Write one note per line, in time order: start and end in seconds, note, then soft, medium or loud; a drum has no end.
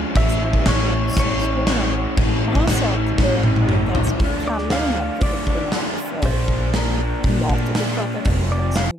0.00 0.14 D3 loud
0.00 0.17 A3 loud
0.00 0.15 D4 loud
0.00 0.15 F4 loud
0.15 0.59 A1 loud
0.15 1.67 A2 medium
0.15 0.67 E3 medium
0.15 0.42 A3 loud
0.15 0.42 C#4 loud
0.15 0.40 E4 loud
0.15 0.68 E5 loud
0.15 kick loud
0.15 crash medium
0.41 0.67 A3 medium
0.41 0.68 C#4 medium
0.41 0.69 E4 medium
0.53 kick medium
0.66 1.10 A1 loud
0.66 1.68 E3 medium
0.66 0.93 A3 medium
0.66 0.92 C#4 medium
0.66 0.91 E4 medium
0.66 1.19 C#5 loud
0.66 snare loud
0.66 crash medium
0.91 1.43 A3 medium
0.91 1.42 C#4 medium
0.91 1.40 E4 medium
1.16 2.04 A1 medium
1.16 3.67 C#5 loud
1.16 kick loud
1.16 crash medium
1.41 1.69 A3 medium
1.41 1.68 C#4 medium
1.41 1.69 E4 medium
1.67 2.17 A2 medium
1.67 2.17 E3 loud
1.67 2.18 A3 loud
1.67 2.18 C#4 loud
1.67 2.19 E4 loud
1.67 snare loud
1.67 crash medium
2.17 2.61 A1 loud
2.17 2.68 A2 medium
2.17 2.67 E3 loud
2.17 2.44 A3 medium
2.17 2.43 C#4 loud
2.17 2.42 E4 loud
2.17 kick loud
2.17 crash medium
2.43 2.68 A3 medium
2.43 2.68 C#4 medium
2.43 2.69 E4 medium
2.55 kick medium
2.67 3.12 A1 loud
2.67 3.19 E3 medium
2.67 2.96 A3 medium
2.67 2.95 C#4 medium
2.67 2.94 E4 medium
2.67 snare loud
2.67 crash medium
2.95 3.46 A3 medium
2.95 3.45 C#4 medium
2.95 3.44 E4 medium
3.18 4.06 A1 loud
3.18 kick loud
3.18 snare medium
3.43 3.69 A3 medium
3.43 3.71 C#4 medium
3.43 3.71 E4 medium
3.43 high tom medium
3.56 high tom medium
3.69 4.19 A2 medium
3.69 4.19 E3 loud
3.69 4.19 A3 loud
3.69 4.20 C#4 loud
3.69 4.20 E4 loud
3.69 mid tom medium
3.95 floor tom loud
4.07 floor tom loud
4.20 5.08 D2 medium
4.20 4.69 D3 medium
4.20 4.71 F3 medium
4.20 4.71 A3 medium
4.20 4.72 D4 loud
4.20 kick loud
4.20 open hi-hat medium
4.48 4.72 D5 medium
4.58 snare soft
4.70 5.21 D3 medium
4.70 4.98 F3 medium
4.70 4.96 A3 medium
4.70 4.95 D4 medium
4.70 5.22 F5 loud
4.70 snare loud
4.70 open hi-hat medium
4.96 5.22 F3 medium
4.96 5.22 A3 medium
4.96 5.22 D4 medium
5.21 6.09 D3 medium
5.21 5.70 D3 medium
5.21 5.49 F3 medium
5.21 5.48 A3 medium
5.21 5.46 D4 medium
5.21 6.27 D5 loud
5.21 kick loud
5.21 open hi-hat medium
5.47 5.72 F3 medium
5.47 5.72 A3 medium
5.47 5.72 D4 medium
5.47 kick medium
5.71 6.21 D3 medium
5.71 6.23 F3 medium
5.71 6.24 A3 medium
5.71 6.22 D4 medium
5.71 snare loud
5.71 open hi-hat medium
6.22 7.11 A#1 medium
6.22 6.73 A#2 medium
6.22 6.75 F3 medium
6.22 6.74 A#3 loud
6.22 6.75 D4 loud
6.22 6.76 C5 medium
6.22 kick loud
6.22 open hi-hat medium
6.48 kick medium
6.74 7.24 A#2 medium
6.74 7.02 F3 medium
6.74 7.00 A#3 medium
6.74 6.98 D4 medium
6.74 7.22 A#4 medium
6.74 snare loud
6.74 open hi-hat medium
7.00 7.24 F3 medium
7.00 7.25 A#3 medium
7.00 7.25 D4 medium
7.24 8.12 A#2 medium
7.24 7.74 A#2 medium
7.24 7.51 F3 medium
7.24 7.51 A#3 medium
7.24 7.49 D4 medium
7.24 kick loud
7.24 open hi-hat medium
7.49 7.75 F3 medium
7.49 7.75 A#3 medium
7.49 7.76 D4 medium
7.49 kick medium
7.75 8.25 A#2 medium
7.75 8.25 F3 medium
7.75 8.25 A#3 medium
7.75 8.25 D4 medium
7.75 snare loud
7.75 open hi-hat medium
8.25 8.91 F1 loud
8.25 8.91 F2 medium
8.25 8.76 C3 medium
8.25 8.77 F3 medium
8.25 8.77 A3 medium
8.25 8.79 C4 medium
8.25 kick loud
8.25 open hi-hat medium
8.52 8.76 D5 medium
8.76 8.91 C3 medium
8.76 8.91 F3 medium
8.76 8.91 A3 medium
8.76 8.91 C4 medium
8.76 8.91 F5 loud
8.76 snare loud
8.76 open hi-hat medium